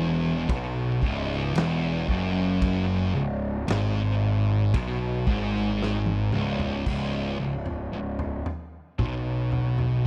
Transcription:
Already playing: E1 E2
0.49 B1 B2, kick, ride bell
1.02 C#1 C#2, kick
1.32 snare
1.54 E1 E2, snare, ride bell
2.08 F#1 F#2, kick
2.62 kick, ride bell
3.14 C#1 C#2
3.68 G#1 G#2, snare, ride bell
4.74 B1 B2, kick, ride bell
5.27 G#1 G#2, kick
5.56 snare
5.82 snare
6.06 high tom
6.33 C#1 C#2, mid tom
6.59 floor tom
6.86 C#1 C#2, kick, floor tom, crash
7.40 C#1 C#2
7.66 floor tom
7.93 C#1 C#2
8.19 floor tom
8.46 floor tom
8.99 B1 B2, kick, floor tom
9.52 floor tom
9.78 floor tom

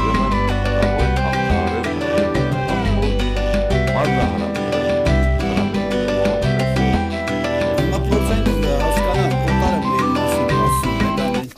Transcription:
Already playing: A1 C4 E4 E5 C6
0.00 E3 G3
0.14 G1 E3 G3 C4 E4, high conga, high timbale, low timbale, short guiro, claves
0.31 B4 D5 B5, high conga, short guiro
0.47 G3 B3 F#4 D5, high timbale, long guiro
0.65 D4, high conga, high timbale
0.82 B4 F#5, high conga, high timbale, short guiro, claves
0.98 C2 B3 F#4 G4, short guiro
1.16 C4 C5 G5, muted steel-string acoustic guitar stroke, high conga, high timbale, long guiro
1.32 E3 G3 C4 E4 G4, high conga, high timbale, claves
1.49 E2 E3 G3 C4 E4 C5 F#5, high conga, low timbale, short guiro
1.67 high timbale, short guiro
1.83 B2 D3 G3 B3 E4 G4 E5, high conga, high timbale, long guiro, claves
2.01 D4 G4 D5, high conga
2.18 high conga, high timbale, short guiro
2.34 C2 D3 G3 B3 E4 G4, high conga, low conga, high timbale, short guiro, claves
2.51 C5 G5, muted steel-string acoustic guitar stroke, high conga, low conga, long guiro
2.68 A1 E3 G3 C4 E4, high conga, high timbale
2.85 G1 E3 G3 C4 E4, high conga, short guiro, claves
3.02 B4, high conga, low timbale, short guiro
3.19 G3 B3 F#4, high conga, high timbale, long guiro
3.37 D4, high conga, high timbale
3.53 high conga, high timbale, low timbale, short guiro
3.70 C2 B3 F#4 G4 E5, high conga, short guiro
3.87 C4, muted steel-string acoustic guitar stroke, high conga, high timbale, long guiro
4.04 E3 G3 C4 E4 G4 F#5, high conga, high timbale
4.20 E2 E3 C4 E4, high conga, low timbale, short guiro
4.24 G5
4.38 D5, high conga, short guiro
4.55 B2 D3 G3 B3 E4, high conga, high timbale, long guiro
4.72 D4, high conga, high timbale
4.89 high conga, high timbale, low timbale, short guiro
5.05 C2 D3 G3 B3 E4 G4 E5, high conga, low conga, high timbale, short guiro
5.23 muted steel-string acoustic guitar stroke, high conga, long guiro
5.39 A1 E3 G3 C4 E4 F#5, high conga, high timbale
5.56 G1 E3 G3 C4 E4 G5, high conga, high timbale, low timbale, short guiro
5.74 B4 D5, high conga, short guiro
5.90 G3 B3 F#4, high conga, high timbale, long guiro
6.08 D4, high conga, high timbale
6.25 high conga, high timbale, low timbale, short guiro
6.41 C2 B3 F#4 G4 E5, high conga, short guiro
6.59 C4, muted steel-string acoustic guitar stroke, high conga, high timbale, long guiro
6.76 E3 G3 C4 E4 G4 F#5, high conga, high timbale
6.92 E2 E3 G3 C4 E4 G5, high conga, low timbale, short guiro
7.10 E5, short guiro
7.27 B2 D3 G3 B3 E4, high conga, high timbale, long guiro
7.44 D4, high conga, high timbale
7.61 high conga, high timbale, low timbale, short guiro
7.77 C2 D3 G3 B3 E4 G4, high conga, low conga, high timbale, short guiro
7.94 muted steel-string acoustic guitar stroke, high conga, low conga, high timbale, long guiro
8.11 E3 G3 C4 E4, high conga, low timbale
8.28 G1 E3 G3 C4 E4, high conga, short guiro
8.46 B4, high conga, low timbale, short guiro
8.62 G3 B3 F#4, high conga, high timbale, long guiro
8.80 D4 A5, high conga, high timbale
8.97 B5, high conga, high timbale, low timbale, short guiro, claves
9.13 C2 B3 F#4 G4 F#5, high conga, short guiro
9.30 C4, muted steel-string acoustic guitar stroke, high conga, high timbale, long guiro
9.34 G5
9.47 E3 G3 C4 E4 G4 A5, high conga, high timbale, claves
9.64 E2 E3 G3 C4 E4, high conga, low timbale, short guiro
9.82 C6, high conga, short guiro
9.98 B2 D3 G3 B3 E4 D6, high conga, high timbale, long guiro, claves
10.15 D4 A5, high conga, high timbale
10.32 B5, high conga, high timbale, low timbale, short guiro
10.49 C2 D3 G3 B3 E4 G4 C6, high conga, low conga, high timbale, short guiro, claves
10.66 muted steel-string acoustic guitar stroke, high conga, low conga, long guiro
10.83 A1 E3 G3 C4 E4 B5, high conga, high timbale
11.00 G1 E3 G3 C4 E4 C6, high conga, high timbale, low timbale, short guiro, claves
11.17 B4 G5, high conga, short guiro
11.34 G3 B3 F#4 A5, high conga, high timbale, long guiro

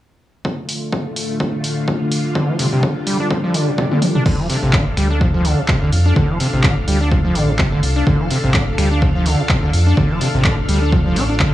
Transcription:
0.45 D3 A3 D4 F4, kick
0.55 A4
0.69 open hi-hat
0.92 kick
1.16 open hi-hat
1.40 F4, kick
1.47 A5
1.64 open hi-hat
1.88 kick
2.12 open hi-hat
2.35 D3 G3, kick
2.49 F3
2.59 C3, open hi-hat
2.72 C3
2.83 D3, kick
3.07 G3, open hi-hat
3.20 D4
3.31 F3, kick, swell
3.44 F3
3.54 D3, open hi-hat
3.68 C3
3.78 C3, kick
3.91 D3, high tom
4.02 open hi-hat, mid tom
4.15 D4, mid tom
4.26 D2 D3 D4 A4 F5, kick, crash
4.39 F3
4.50 C3, open hi-hat
4.63 A1 C3
4.73 D3, kick, clap
4.97 D2 G3, finger snap, open hi-hat
5.10 D4
5.21 F3, kick
5.34 F3
5.45 D3, open hi-hat
5.58 C3
5.68 C3, kick, clap
5.82 D2 D3
5.92 F2, open hi-hat
6.06 D4
6.16 D2 D3, kick
6.29 F3
6.40 C3, open hi-hat
6.53 A1 C3
6.63 D3, kick, clap
6.88 D2 G3, open hi-hat
7.01 D4
7.11 F3, kick
7.25 F3
7.35 A1 D3, open hi-hat
7.48 C3
7.59 C3, kick, clap
7.72 D3
7.83 C2, open hi-hat
7.96 D4
8.07 D2 D3, kick
8.20 F3
8.31 C3, open hi-hat
8.44 A1 C3
8.54 D3, kick, clap
8.78 D2 G3, finger snap, open hi-hat
8.91 D4
9.02 F3, kick
9.15 F3
9.26 D3, open hi-hat
9.39 C3
9.49 C3, kick, clap
9.63 D2 D3
9.73 F2, open hi-hat
9.87 D4
9.97 D2 D3, kick
10.10 F3
10.21 C3, open hi-hat
10.34 A1 C3
10.44 D3, kick, clap
10.69 D2 G3, open hi-hat
10.82 D4
10.92 F3, kick
11.06 F3
11.16 A1 D4, open hi-hat
11.30 D4
11.40 D3, kick, clap

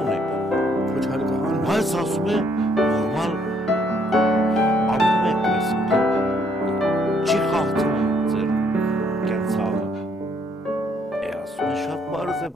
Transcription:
Already playing: C2 G2 C3 E3 G3 G4 B4 E5 F#5 G5 A5
0.07 E3 E5
0.31 G2
0.51 C2 E4 G4 C5
0.75 G2
0.99 C3
1.21 G2
1.44 E3
1.67 G3
1.89 E3
2.11 G2
2.33 D2
2.57 A2
2.77 D3 F#4 A4 D5
3.02 A2
3.24 F#3
3.46 A3
3.68 F#3 E5
3.90 A2
4.12 D2 A4 C#5 F#5
4.35 A2
4.56 D3 G5
4.80 A2
5.00 F#3 A5
5.25 A3
5.44 F#3 F#5
5.70 A2
5.91 C2 G4 B4 E5
6.15 G2
6.39 C3
6.61 G2
6.81 E3 D5
7.07 G3
7.28 E3 E5
7.52 G2
7.75 D2 F#4 A4 D5
8.01 A2
8.25 D3
8.49 A2
8.75 F#3
9.00 A3
9.23 F#3
9.48 A2
9.73 G2
10.20 D3
10.65 A3 C#5
11.12 D5
11.59 F#2 A4 D5 F#5
12.07 D3
12.28 F#5

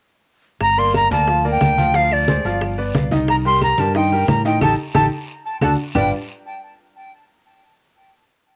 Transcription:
0.61 G1 A#5, high bongo, high conga, long guiro, claves
0.77 A#3 A#4 D5 C6, high conga
0.94 A#5, high bongo, high conga, short guiro, claves
1.11 D2 A#3 A#4 D5 A5, high conga, short guiro
1.28 F3 F4 F5, high bongo, high conga, long guiro
1.45 A#3 A#4 D5, high conga
1.51 G5
1.61 D2, high bongo, low bongo, high conga, short guiro, claves
1.78 F3 F4 F5, high conga, short guiro
1.94 F3 F4 F5, high bongo, high conga, long guiro
2.11 D5, high bongo, high conga, claves
2.28 G#3 G#4 C5, high bongo, high conga, short guiro
2.45 G1 F3 F4 F5, high bongo, high conga, short guiro
2.61 high bongo, high conga, long guiro, claves
2.78 B3 B4 D5, high bongo, high conga
2.95 C2, high bongo, low bongo, high conga, short guiro
3.11 D#3 D#4 D#5, high conga, short guiro
3.28 A#5, high bongo, high conga, long guiro, claves
3.45 G3 G4 A#4 C6, high conga
3.61 A#5, high bongo, high conga, short guiro, claves
3.78 G2 G3 G4 A#4 A5, high conga, short guiro
3.95 D#3 D#4 D#5 G5, high bongo, high conga, long guiro
4.11 G3 G4 A#4, high conga
4.28 A2 A#5, high bongo, low bongo, high conga, short guiro, claves
4.45 D#3 D#4 D#5 G5, short guiro
4.61 A1 D#4 G4 A4 A5, high bongo, high conga, long guiro, claves
4.94 A1 D#4 G4 A4 A5, high bongo, high conga, long guiro, claves
5.61 D2 D4 F#4 A4 A5, high bongo, high conga, long guiro, claves
5.95 G1 G3 D4 F4 G4 B4 D5 G5, low bongo, low conga, long guiro, claves

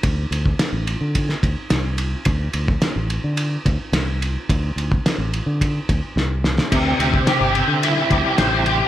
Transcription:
0.03 D2, kick, ride
0.31 D2, ride
0.46 kick
0.59 snare, ride
0.73 A1
0.87 ride
1.01 D3
1.15 kick, ride
1.29 snare
1.43 D2, kick, ride
1.70 C2, snare, ride
1.98 ride
2.25 D2, kick, ride
2.53 D2, ride
2.68 kick
2.82 snare, ride
2.96 A1
3.10 ride
3.24 D3
3.37 ride
3.65 D2, kick, ride
3.92 C2, snare, ride
4.22 ride
4.49 D2, kick, ride
4.76 D2, ride
4.92 kick
5.06 snare, ride
5.18 A1
5.34 ride
5.46 D3
5.61 kick, ride
5.89 D2, kick, ride
6.16 C2, snare
6.44 snare
6.58 snare
6.72 D2 C3, kick, crash, ride
6.99 D2 C4, ride
7.14 kick
7.27 G4, snare, ride
7.41 G1
7.55 C4, ride
7.68 D3
7.83 E4, ride
8.10 D2 G4, kick, ride
8.38 A1 C5, snare, ride
8.66 G4, ride

